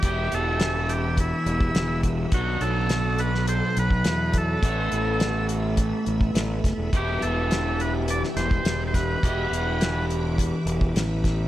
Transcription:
Already playing: transistor combo organ G4, string machine G4 E5 B5
0.02 fingered electric bass E1, overdriven electric guitar E3 B3 E4 G4, string machine E6, kick, closed hi-hat
0.32 fingered electric bass E1, transistor combo organ A4, closed hi-hat
0.60 snare, closed hi-hat
0.89 transistor combo organ G4, closed hi-hat
1.17 transistor combo organ E4, kick, closed hi-hat
1.46 fingered electric bass E1, closed hi-hat
1.61 kick
1.75 fingered electric bass E1, snare, closed hi-hat
2.03 kick, closed hi-hat
2.31 fingered electric bass B1, overdriven electric guitar B2 F#3 B3 D4, transistor combo organ F#4, string machine A4 F#5 B5 D6, kick, closed hi-hat
2.35 overdriven electric guitar F#4
2.61 fingered electric bass B1, transistor combo organ A4, closed hi-hat
2.89 snare, closed hi-hat
3.18 transistor combo organ B4, closed hi-hat
3.35 snare
3.48 transistor combo organ C5, closed hi-hat
3.77 fingered electric bass B1, transistor combo organ B4, closed hi-hat
3.90 kick
4.04 fingered electric bass E2, snare, closed hi-hat
4.33 kick, closed hi-hat
4.38 transistor combo organ A4
4.61 fingered electric bass A1, overdriven electric guitar A3 B3 E4, string machine E5 E6, kick, closed hi-hat
4.66 overdriven electric guitar A4
4.92 fingered electric bass A1, closed hi-hat
5.20 snare, closed hi-hat
5.49 closed hi-hat
5.77 kick, closed hi-hat
6.06 fingered electric bass A1, closed hi-hat
6.21 kick
6.34 fingered electric bass A1, snare, closed hi-hat
6.64 fingered electric bass F#1, kick, snare, closed hi-hat
6.78 fingered electric bass E1
6.92 fingered electric bass E1, overdriven electric guitar E3 B3 E4 G4, string machine G4 D6, kick, closed hi-hat
6.97 transistor combo organ G4
7.22 fingered electric bass E1, transistor combo organ A4, closed hi-hat
7.51 snare, closed hi-hat
7.80 transistor combo organ B4, closed hi-hat
8.08 transistor combo organ D5, closed hi-hat
8.24 snare
8.36 fingered electric bass E1, transistor combo organ C5, snare, closed hi-hat
8.51 kick
8.64 fingered electric bass E1, snare, closed hi-hat
8.87 transistor combo organ C5
8.94 transistor combo organ B4, kick, snare, closed hi-hat
9.23 fingered electric bass E1, overdriven electric guitar E3 B3 E4 G4, kick, closed hi-hat
9.50 fingered electric bass E1, closed hi-hat
9.81 snare, closed hi-hat
10.10 closed hi-hat
10.38 kick, closed hi-hat
10.66 fingered electric bass E1, closed hi-hat
10.81 kick
10.95 fingered electric bass A1, snare, closed hi-hat
11.24 kick, snare, closed hi-hat

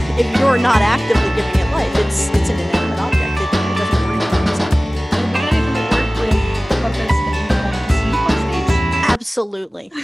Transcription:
Already playing: fretless electric bass D2, steel-string acoustic guitar D3 A3 D4 F#4 A4
0.17 steel-string acoustic guitar D4 F#4 A4, ride
0.33 fretless electric bass F#2, steel-string acoustic guitar A3 D4 F#4 A4, clean electric guitar F#5, snare, ride
0.47 clean electric guitar E5
0.57 steel-string acoustic guitar D4 F#4 A4, ride
0.62 clean electric guitar D5
0.73 fretless electric bass A2, steel-string acoustic guitar D3 A3 D4 F#4 A4, clean electric guitar B4, kick, ride
0.86 clean electric guitar D5
0.97 steel-string acoustic guitar D4 F#4 A4, ride
1.01 clean electric guitar B4
1.14 fretless electric bass B1, steel-string acoustic guitar A3 D4 F#4 A4, clean electric guitar A4, kick, snare, ride
1.37 steel-string acoustic guitar D4 F#4 A4, snare, ride
1.53 fretless electric bass A1, steel-string acoustic guitar A2 E3 G3 C#4 G4 A4, kick, ride
1.76 steel-string acoustic guitar G3 C#4 G4 A4, ride
1.93 fretless electric bass C#2, steel-string acoustic guitar G3 C#4 G4 A4, snare, ride
2.17 steel-string acoustic guitar G3 C#4 G4 A4, ride
2.34 fretless electric bass E2, steel-string acoustic guitar A2 E3 G3 C#4 G4 A4, kick, ride
2.55 steel-string acoustic guitar G3 C#4 G4 A4, ride
2.73 fretless electric bass E2, steel-string acoustic guitar G3 C#4 G4 A4, clean electric guitar A4, snare, ride
2.95 steel-string acoustic guitar G3 C#4 G4 A4, ride
3.12 fretless electric bass D2, steel-string acoustic guitar D3 A3 D4 F#4 A4, clean electric guitar C5, kick, ride
3.35 steel-string acoustic guitar D4 F#4 A4, clean electric guitar D5, ride
3.52 fretless electric bass F#2, steel-string acoustic guitar A3 D4 F#4 A4, snare, ride
3.75 steel-string acoustic guitar D4 F#4 A4, clean electric guitar D5, ride
3.91 fretless electric bass A2, steel-string acoustic guitar D3 A3 D4 F#4 A4, kick, snare
4.14 steel-string acoustic guitar D4 F#4 A4
4.20 snare
4.30 fretless electric bass F#2, steel-string acoustic guitar A3 D4 F#4 A4, kick, snare
4.46 snare
4.54 steel-string acoustic guitar D4 F#4 A4
4.59 snare
4.71 fretless electric bass D2, steel-string acoustic guitar D3 A3 D4 F#4 A4, kick, ride
4.93 steel-string acoustic guitar D4 F#4 A4, ride
5.11 fretless electric bass F#2, steel-string acoustic guitar A3 D4 F#4 A4, snare, ride
5.34 steel-string acoustic guitar D4 F#4 A4, clean electric guitar A4 D5, ride
5.50 fretless electric bass A2, steel-string acoustic guitar D3 A3 D4 F#4 A4, clean electric guitar A4 C5, kick, ride
5.74 steel-string acoustic guitar D4 F#4 A4, clean electric guitar F4 A4, ride
5.91 fretless electric bass A1, steel-string acoustic guitar A3 D4 F#4 A4, clean electric guitar A4, snare, ride
6.14 steel-string acoustic guitar D4 F#4 A4, snare, ride
6.31 fretless electric bass G1, steel-string acoustic guitar G3 D4 G4 B4, kick, ride
6.54 steel-string acoustic guitar D4 G4 B4, ride
6.69 fretless electric bass B1, steel-string acoustic guitar G3 D4 G4 B4, snare, ride
6.92 steel-string acoustic guitar D4 G4 B4, ride
7.08 fretless electric bass D2, steel-string acoustic guitar G3 D4 G4 B4, clean electric guitar B5, kick, ride
7.33 steel-string acoustic guitar D4 G4 B4, clean electric guitar A5, ride
7.49 fretless electric bass B1, steel-string acoustic guitar G3 D4 G4 B4, clean electric guitar G5, kick, snare, ride
7.72 steel-string acoustic guitar D4 G4 B4, clean electric guitar F#5, snare, ride
7.89 fretless electric bass A1, steel-string acoustic guitar A2 E3 G3 C#4 G4 A4, clean electric guitar E5, kick, ride
8.13 steel-string acoustic guitar G3 C#4 G4 A4, clean electric guitar B4, ride
8.29 fretless electric bass C#2, steel-string acoustic guitar G3 C#4 G4, clean electric guitar A4, snare, ride
8.33 steel-string acoustic guitar A4
8.52 steel-string acoustic guitar G3 C#4 G4 A4, clean electric guitar F#4, ride
8.68 fretless electric bass E2, steel-string acoustic guitar A2 E3 G3 C#4 G4 A4, clean electric guitar E4, kick, ride
8.91 steel-string acoustic guitar G3 C#4 G4 A4, clean electric guitar E4, ride
9.07 fretless electric bass E2, steel-string acoustic guitar G3 C#4 G4 A4, snare, ride

